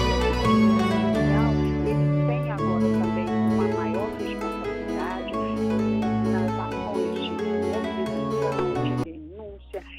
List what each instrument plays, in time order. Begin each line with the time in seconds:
Already playing: double bass section B1, harpsichord B2 B3 D4, cello section B2, viola section B3, violin section B4 B5
0.00 mandolin B4
0.20 violin section A4 A5, mandolin A4
0.33 violin section B4 B5, mandolin B4
0.42 double bass section A1, harpsichord A2 A3 E4, cello section A2, viola section G3, violin section C#5 C#6, mandolin C#5
0.79 violin section F#4 F#5, mandolin F#4
0.91 mandolin E4, violin section E4 E5
1.13 double bass section D2, cello section D3, harpsichord D3 A3 D4, viola section F#3, mandolin D4, violin section D4 D5
1.86 double bass section D3, harpsichord D4, cello section D4
2.57 harpsichord A2, cello section A2, viola section A3, violin section E4 E5, mandolin C#5
2.80 harpsichord A3 C#4 E4, viola section A3, violin section E4 E5
2.94 mandolin B4
3.03 viola section A3, violin section E4 E5, mandolin A4
3.26 harpsichord A2, cello section A2, viola section A3, violin section E4 E5, mandolin F#4
3.49 viola section A3, harpsichord A3 C#4 E4, violin section E4 E5
3.60 mandolin G#4
3.71 viola section A3, violin section E4 E5, mandolin A4
3.94 cello section G#2, harpsichord G#2, viola section B3, violin section E4 E5, mandolin B4
4.19 viola section B3, harpsichord B3 E4, violin section E4 E5
4.41 viola section B3, violin section E4 E5, mandolin A4
4.63 cello section G#2, harpsichord G#2, viola section B3, violin section E4 E5, mandolin G#4
4.87 viola section B3, harpsichord B3 E4, violin section E4 E5
4.99 mandolin F#4
5.10 viola section B3, mandolin E4, violin section E4 E5
5.33 cello section A2, harpsichord A2, viola section A3, violin section C#4 E5, mandolin C#5
5.55 viola section A3, harpsichord A3 C#4 E4, violin section C#4 E5
5.70 mandolin B4
5.78 viola section A3, violin section C#4 E5, mandolin A4
6.02 harpsichord A2, cello section A2, viola section A3, violin section C#4 E5, mandolin F#4
6.25 harpsichord A3 C#4 E4, viola section A3, violin section C#4 E5
6.38 mandolin G#4
6.47 viola section A3, violin section C#4 E5, mandolin A4
6.70 cello section F#2, harpsichord F#2, viola section A3, violin section C#4 F#5, mandolin B4
6.93 viola section A3, harpsichord A3 C#4 F#4, violin section C#4 F#5
7.16 viola section A3, violin section C#4 F#5, mandolin A4
7.38 cello section F#2, harpsichord F#2, viola section A3, violin section C#4 F#5, mandolin G#4
7.60 viola section A3, harpsichord A3 C#4 F#4, violin section C#4 F#5
7.73 mandolin F#4
7.83 viola section A3, violin section C#4 F#5, mandolin E4
8.06 cello section C#3, harpsichord C#3, viola section A3, violin section C#4 E5, mandolin C#5
8.30 viola section A3, harpsichord A3 C#4 A4, violin section C#4 E5
8.42 mandolin B4
8.51 viola section A3, violin section C#4 E5, mandolin A4
8.74 cello section B2, harpsichord B2, viola section B3, violin section D4 D5, mandolin F#4
8.96 viola section B3, harpsichord B3 D4 F#4, violin section D4 D5